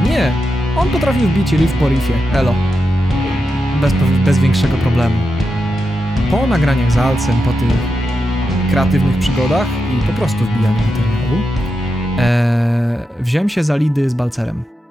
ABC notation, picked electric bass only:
X:1
M:4/4
L:1/8
Q:1/4=78
K:C#m
V:1 name="Picked electric bass" clef=bass
B,,,2 C,,,2 B,,,2 F,,,2 | C,,,2 F,,,2 E,,,2 G,,,2 | B,,,2 C,,,2 B,,,2 F,,,2 | C,,,2 G,,,2 B,,,2 F,,,2 |]